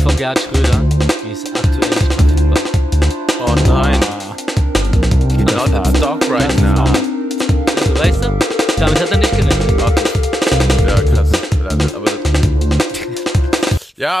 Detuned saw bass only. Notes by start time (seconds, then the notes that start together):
0.00 D2
0.54 D2
0.73 D2
2.19 D2
2.92 D2
3.47 D2
3.65 C2
4.75 G1
4.93 A#1
5.12 C2
5.85 C2
6.40 C2
6.58 C2
8.04 G1
8.77 G1
9.32 G1
9.50 G1
10.52 C2
10.79 G1
10.97 D2
11.70 D2
12.25 D2
12.43 D2